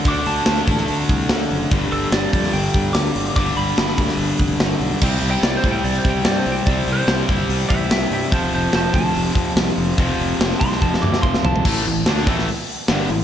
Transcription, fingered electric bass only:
\new Staff \with { instrumentName = "Fingered electric bass" } { \clef bass \time 4/4 \key a \minor \tempo 4 = 145 d,8 d,8 d,8 a,,8 d,8 c,8 d,8 fis,,8 | g,,8 g,,8 g,,8 f,8 g,,8 g,8 d,8 g,,8 | g,,8 g,,8 g,,8 d,8 g,,8 f,,8 g,,8 b,,8 | c,8 c,8 c,8 a,8 c,8 c8 g,8 c,8 |
c,8 c,8 c,8 g,,8 c,8 a,,8 c,8 g,8 | f,,8 f,,8 f,,8 d,8 f,,8 f,8 c,8 f,,8 | f,,8 f,,8 f,,8 c,8 f,,8 d,8 f,,8 c,8 | a,,8 a,,8 d,8 a,,8 r4 g,,8 a,,8 | }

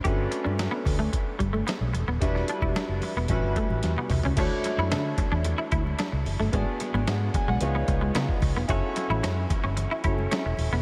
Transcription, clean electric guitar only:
\new Staff \with { instrumentName = "Clean electric guitar" } { \time 4/4 \key d \major \tempo 4 = 111 g'16 r8 d'16 r16 b16 r16 a16 r8 g16 a16 b16 r8 b16 | r8 d'16 e'16 d'16 r8 b16 r8 a16 r8 b16 r16 cis'16 | d'16 r8 e'16 d'16 r8 d'16 r16 e'16 e'16 r16 d'16 r8 a16 | gis16 r8 b16 gis16 r8 gis16 r16 b16 r16 gis16 b16 r8 b16 |
fis'16 r8 e'16 cis'16 r8 cis'16 r16 e'16 e'16 r16 cis'16 r8 b16 | }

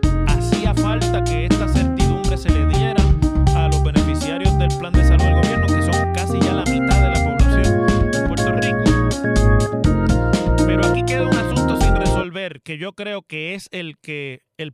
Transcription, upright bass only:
\new Staff \with { instrumentName = "Upright bass" } { \clef bass \time 5/4 \key f \minor \tempo 4 = 122 f,,8 bes,,8 r16 bes,,2~ bes,,16 ees,16 r16 f,,16 r16 bes,,16 r16 | ees,8 c16 r16 des,16 ees16 r16 des,4~ des,16 ees,8 r8 des,8 r8 | c,8 ees,8 r16 f,2~ f,16 bes,,16 r16 c,16 r16 ees,16 r16 | bes,,8 g,16 r16 aes,,16 bes,16 r16 aes,,4~ aes,,16 bes,,8 r8 aes,,8 r8 |
f,,8 bes,,8 r16 bes,,2~ bes,,16 ees,16 r16 f,,16 r16 bes,,16 r16 | }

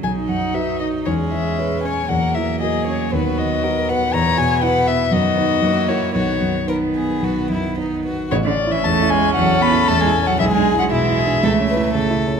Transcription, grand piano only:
\new Staff \with { instrumentName = "Grand piano" } { \time 4/4 \key b \major \tempo 4 = 116 b,,8 fis,8 <fis' b'>8 dis'8 e,8 e8 <gis' cis''>8 cis'8 | e,8 e8 <fis' ais'>8 cis'8 dis,8 dis8 <fis' b'>8 b8 | e,8 b,8 <e' b'>8 b8 fis,8 <dis' b'>8 fis,8 <e' ais'>8 | b,,8 fis,8 <dis' b'>8 b8 b,,8 fis,8 <dis' b'>8 b8 |
\key a \major \tuplet 3/2 { a,,8 cis'8 e'8 e,8 e'8 cis'8 e,8 cis'8 e'8 e,8 e'8 cis'8 } | \tuplet 3/2 { b,,8 d'8 e'8 b,8 e'8 d'8 cis,8 cis'8 e'8 cis8 e'8 cis'8 } | }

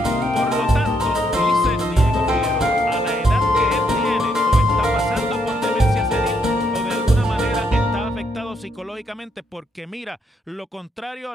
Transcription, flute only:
\new Staff \with { instrumentName = "Flute" } { \time 4/4 \key bes \major \tempo 4 = 94 f''16 g''8 a''8. bes''8 c'''8 r8 a''8 g''8 | f''8 a''8 c'''4 bes''16 c'''16 d'''16 c'''8. f''8~ | f''16 a''8 bes''16 g''8 a''8 bes''4 r4 | bes''8 r2. r8 | }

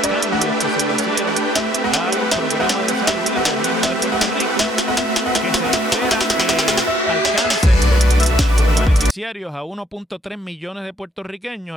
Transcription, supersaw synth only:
\new Staff \with { instrumentName = "Supersaw synth" } { \time 4/4 \key a \dorian \tempo 4 = 158 <a d' g' b' e''>8. <a d' g' b' e''>8. <a d' g' b' g''>8. <a d' g' b' e''>16 <a d' g' b' d''>8. <a d' g' b' g''>8. | <a c' g' b' e''>8. <a c' g' b' e''>8. <a c' g' b' fis''>8 <a c' g' b' e''>8. <a c' g' b' e''>8. <a c' g' b' fis''>8 | <a c' g' b' e''>8. <a c' g' b' e''>8. <a c' g' b' fis''>8 <a c' g' b' e''>8. <a c' g' b' e''>8. <a c' g' b' fis''>8 | <a c' fis' b' e''>8. <a c' fis' b' e''>16 <a c' fis' b' e''>8. <a c' fis' b' e''>16 <a c' fis' b' e''>8. <a c' fis' b' e''>16 <a c' fis' b' e''>8. <a c' fis' b' e''>16 |
<a c' fis' b' e''>8 <a c' fis' b' e''>8 <a c' fis' b' e''>8 <a c' fis' b' e''>8 r2 | <a d' fis' b' d''>8. <a d' fis' b' d''>8. <a d' fis' b' e''>8. <a d' fis' b' d''>8 <a d' fis' b' e''>8 <a d' fis' b' d''>8. | }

